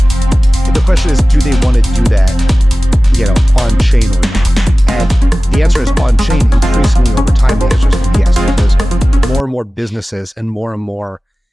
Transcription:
Already playing: synth drone F3 C4
0.10 sub bass F1, open hi-hat, shaker
0.22 sub bass F1, closed hi-hat
0.32 kick, closed hi-hat, shaker
0.43 sub bass F1, closed hi-hat
0.54 sub bass F1, open hi-hat, shaker
0.65 sub bass F1, closed hi-hat
0.75 kick, snare, closed hi-hat, shaker
0.87 sub bass F1, closed hi-hat
0.97 sub bass F1, snare, open hi-hat, shaker
1.09 sub bass F1, closed hi-hat
1.19 kick, closed hi-hat, shaker
1.30 sub bass F1, closed hi-hat
1.41 sub bass F1, open hi-hat, shaker
1.52 sub bass F1, snare, closed hi-hat
1.62 kick, snare, closed hi-hat, shaker
1.74 sub bass F1, closed hi-hat
1.84 sub bass F1, open hi-hat, shaker
1.95 sub bass F1, closed hi-hat
2.06 kick, closed hi-hat, shaker
2.17 sub bass F1, closed hi-hat
2.27 sub bass F1, open hi-hat, shaker
2.39 sub bass F1, snare, closed hi-hat
2.49 kick, snare, closed hi-hat, shaker
2.61 sub bass F1, closed hi-hat
2.71 sub bass F1, open hi-hat, shaker
2.83 sub bass F1, closed hi-hat
2.93 kick, closed hi-hat, shaker
3.04 sub bass F1, snare, closed hi-hat
3.14 sub bass F1, open hi-hat, shaker
3.26 sub bass F1, closed hi-hat
3.36 kick, snare, closed hi-hat, shaker
3.48 sub bass F1, closed hi-hat
3.58 sub bass F1, snare, open hi-hat, shaker
3.69 sub bass F1, closed hi-hat
3.80 kick, closed hi-hat, shaker
3.91 sub bass F1, closed hi-hat
4.01 sub bass F1, open hi-hat, shaker
4.13 sub bass F1, closed hi-hat
4.23 snare, closed hi-hat, shaker
4.35 sub bass F1, snare, closed hi-hat
4.45 sub bass F1, open hi-hat, shaker
4.56 sub bass F1, snare, closed hi-hat
4.67 synth arpeggio sound F3, synth drone F3 C4, kick, closed hi-hat, shaker
4.78 sub bass F1, closed hi-hat
4.88 sub bass F1, synth arpeggio sound G#3, supersaw synth G#3 C4 F4, open hi-hat, shaker
5.00 sub bass F1, synth arpeggio sound F3, snare, closed hi-hat
5.10 kick, snare, closed hi-hat, shaker
5.22 sub bass F1, synth arpeggio sound C#4, closed hi-hat
5.32 sub bass F1, synth arpeggio sound F3, cross-stick, open hi-hat, shaker
5.43 sub bass F1, closed hi-hat
5.54 synth arpeggio sound G#3, kick, closed hi-hat, shaker
5.65 sub bass F1, synth arpeggio sound F3, closed hi-hat
5.75 sub bass F1, cross-stick, snare, open hi-hat, shaker
5.87 sub bass F1, synth arpeggio sound C#4, closed hi-hat
5.97 synth arpeggio sound F3, kick, cross-stick, snare, closed hi-hat, shaker
6.09 sub bass F1, closed hi-hat
6.19 sub bass F1, synth arpeggio sound G#3, open hi-hat, shaker
6.30 sub bass F1, synth arpeggio sound F3, snare, closed hi-hat
6.40 kick, closed hi-hat, shaker
6.52 sub bass F1, synth arpeggio sound C#4, snare, closed hi-hat
6.62 sub bass F1, synth arpeggio sound F3, supersaw synth G#3 C4 F4, open hi-hat, shaker
6.74 sub bass F1, closed hi-hat
6.84 synth arpeggio sound G#3, kick, snare, closed hi-hat, shaker
6.95 sub bass F1, synth arpeggio sound F3, closed hi-hat
7.06 sub bass F1, open hi-hat, shaker
7.17 sub bass F1, synth arpeggio sound C#4, closed hi-hat
7.27 synth arpeggio sound F3, kick, closed hi-hat, shaker
7.39 sub bass F1, closed hi-hat
7.49 sub bass F1, synth arpeggio sound G#3, cross-stick, open hi-hat, shaker
7.61 sub bass F1, synth arpeggio sound F3, closed hi-hat
7.71 kick, cross-stick, snare, closed hi-hat, shaker
7.82 sub bass F1, synth arpeggio sound C#4, closed hi-hat
7.93 sub bass F1, synth arpeggio sound F3, cross-stick, snare, open hi-hat, shaker
8.04 sub bass F1, closed hi-hat
8.14 synth arpeggio sound G#3, kick, closed hi-hat, shaker
8.26 sub bass F1, synth arpeggio sound F3, closed hi-hat
8.36 sub bass F1, supersaw synth G#3 C4 F4, open hi-hat, shaker
8.48 sub bass F1, synth arpeggio sound C#4, snare, closed hi-hat
8.58 synth arpeggio sound F3, kick, snare, closed hi-hat, shaker
8.69 sub bass F1, closed hi-hat
8.80 sub bass F1, synth arpeggio sound G#3, cross-stick, open hi-hat, shaker
8.91 sub bass F1, synth arpeggio sound F3, closed hi-hat
9.01 kick, closed hi-hat, shaker
9.13 sub bass F1, synth arpeggio sound C#4, closed hi-hat
9.23 sub bass F1, synth arpeggio sound F3, cross-stick, snare, open hi-hat, shaker
9.35 sub bass F1, closed hi-hat

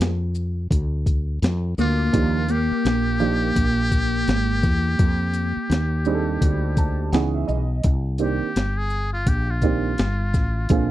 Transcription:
0.00 fretless electric bass F2, snare, closed hi-hat
0.35 shaker
0.71 fretless electric bass D2, kick, closed hi-hat
1.06 kick, closed hi-hat, shaker
1.42 fretless electric bass F2, snare, closed hi-hat
1.78 fretless electric bass D2, clean electric guitar A#3, muted trumpet F4, shaker
2.13 fretless electric bass D#2, upright piano F3 A#3 D4 D#4 G4, kick, closed hi-hat
2.48 clean electric guitar A#3, muted trumpet G4, closed hi-hat, shaker
2.71 muted fretless electric bass stroke
2.85 fretless electric bass A#1, snare, closed hi-hat
3.20 upright piano F3 A#3 D4 D#4 G4, shaker
3.56 fretless electric bass A#1, kick, closed hi-hat
3.91 kick, closed hi-hat, shaker
4.28 fretless electric bass G#1, snare, closed hi-hat
4.63 fretless electric bass E2, kick, snare, shaker
4.99 fretless electric bass F2, kick, closed hi-hat
5.34 closed hi-hat, shaker
5.57 muted fretless electric bass stroke
5.70 fretless electric bass D#2, snare, closed hi-hat
6.05 upright piano G3 C4 D4 D#4 G#4, shaker
6.14 upright piano A4
6.41 fretless electric bass D2, kick, closed hi-hat
6.77 upright piano A5, kick, closed hi-hat, shaker
7.12 fretless electric bass C#2, upright piano E3 B3 C#4 D#4 G#4 F#5, snare, closed hi-hat
7.34 upright piano E5
7.48 fretless electric bass B1, upright piano D#5, shaker
7.83 fretless electric bass C2, kick, closed hi-hat
8.18 upright piano D#3 A#3 C4 D4 G4, muted trumpet G4, closed hi-hat, shaker
8.43 muted fretless electric bass stroke
8.56 fretless electric bass G1, snare, closed hi-hat
8.77 muted trumpet G#4
8.90 shaker
9.13 muted trumpet F4
9.26 fretless electric bass A#1, muted trumpet G4, kick, closed hi-hat
9.50 muted trumpet F4
9.62 upright piano D#3 A#3 C4 D4 G4, kick, closed hi-hat, shaker
9.98 fretless electric bass G1, snare, closed hi-hat
10.34 fretless electric bass A1, kick, snare, shaker
10.69 fretless electric bass A#1, upright piano D3 G#3 A#3 C4 F4, kick, closed hi-hat

